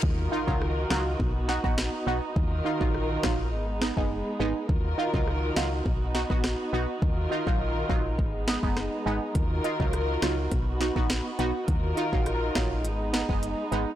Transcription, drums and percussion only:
0.03 kick loud
0.48 kick medium
0.62 cross-stick medium
0.90 cross-stick medium
0.90 snare loud
1.20 kick medium
1.49 snare medium
1.64 kick medium
1.78 cross-stick medium
1.78 snare loud
2.36 kick loud
2.81 kick loud
2.94 cross-stick medium
3.23 kick medium
3.23 cross-stick loud
3.23 snare loud
3.82 cross-stick medium
3.82 snare loud
3.97 kick medium
4.69 kick loud
5.14 kick loud
5.27 cross-stick medium
5.56 cross-stick medium
5.56 snare loud
5.86 kick loud
6.15 snare medium
6.30 kick medium
6.44 cross-stick medium
6.44 snare loud
7.02 kick loud
7.47 kick loud
7.90 kick medium
8.19 kick medium
8.48 cross-stick medium
8.48 snare loud
8.63 kick medium
8.77 cross-stick medium
8.77 snare medium
9.35 kick loud
9.35 closed hi-hat medium
9.64 closed hi-hat medium
9.80 kick medium
9.93 cross-stick medium
9.93 closed hi-hat medium
10.22 cross-stick loud
10.22 snare loud
10.22 closed hi-hat medium
10.52 kick medium
10.52 closed hi-hat medium
10.81 snare medium
10.81 closed hi-hat medium
10.96 kick medium
11.10 cross-stick medium
11.10 snare loud
11.10 closed hi-hat medium
11.39 closed hi-hat medium
11.68 kick loud
11.68 closed hi-hat medium
11.97 closed hi-hat medium
12.13 kick medium
12.26 cross-stick medium
12.26 closed hi-hat medium
12.55 kick medium
12.55 cross-stick loud
12.55 snare loud
12.55 closed hi-hat medium
12.85 closed hi-hat medium
13.14 cross-stick medium
13.14 snare loud
13.14 closed hi-hat medium
13.29 kick medium
13.43 closed hi-hat medium
13.72 closed hi-hat medium

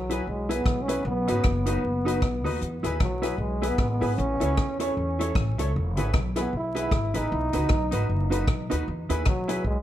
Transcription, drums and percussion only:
0.10 closed hi-hat medium
0.51 closed hi-hat medium
0.66 kick loud
0.66 cross-stick loud
0.89 closed hi-hat medium
1.28 closed hi-hat medium
1.44 kick loud
1.44 cross-stick loud
1.66 closed hi-hat medium
2.08 closed hi-hat medium
2.22 kick loud
2.22 cross-stick loud
2.46 open hi-hat medium
2.61 hi-hat pedal medium
2.84 closed hi-hat medium
3.00 kick loud
3.00 cross-stick loud
3.23 cross-stick medium
3.23 closed hi-hat medium
3.63 closed hi-hat medium
3.78 kick loud
3.78 cross-stick loud
4.02 open hi-hat medium
4.18 hi-hat pedal medium
4.41 closed hi-hat medium
4.57 kick loud
4.57 cross-stick loud
4.80 closed hi-hat medium
5.21 closed hi-hat medium
5.35 kick loud
5.35 cross-stick loud
5.59 closed hi-hat medium
5.97 closed hi-hat medium
6.14 kick loud
6.14 cross-stick loud
6.36 cross-stick medium
6.36 closed hi-hat medium
6.76 closed hi-hat medium
6.91 kick loud
6.91 cross-stick loud
7.14 closed hi-hat medium
7.53 closed hi-hat medium
7.69 kick loud
7.69 cross-stick loud
7.92 closed hi-hat medium
8.32 closed hi-hat medium
8.48 kick loud
8.48 cross-stick loud
8.71 closed hi-hat medium
9.10 closed hi-hat medium
9.25 kick loud
9.25 cross-stick loud
9.49 closed hi-hat medium

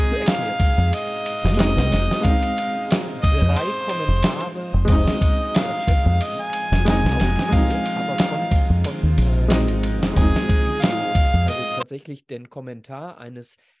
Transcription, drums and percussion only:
0.26 snare loud
0.26 ride medium
0.60 kick medium
0.60 ride medium
0.93 ride medium
1.26 ride medium
1.46 snare soft
1.59 snare loud
1.59 ride medium
1.78 snare soft
1.92 snare soft
1.92 ride medium
2.11 snare soft
2.25 kick loud
2.25 ride medium
2.43 ride soft
2.58 ride medium
2.91 snare loud
2.91 ride medium
3.24 kick medium
3.24 ride medium
3.56 ride medium
3.89 ride medium
4.23 snare loud
4.23 ride medium
4.41 ride soft
4.88 kick loud
4.88 ride medium
5.08 snare soft
5.21 kick medium
5.21 ride medium
5.55 snare loud
5.55 ride medium
5.87 kick medium
5.87 ride medium
6.21 ride medium
6.53 ride medium
6.73 snare soft
6.86 snare loud
6.86 ride medium
7.06 snare soft
7.20 snare soft
7.20 ride medium
7.39 snare soft
7.52 kick loud
7.52 ride medium
7.70 ride soft
7.86 ride medium
8.18 snare loud
8.18 ride medium
8.51 kick medium
8.51 ride medium
8.84 ride medium
9.18 ride medium
9.50 snare loud
9.50 ride medium
9.68 ride soft
9.83 ride medium
10.03 snare soft
10.16 kick loud
10.16 ride medium
10.36 snare soft
10.49 kick medium
10.49 ride medium
10.82 snare loud
10.82 ride medium
11.15 kick medium
11.15 ride medium
11.48 ride medium

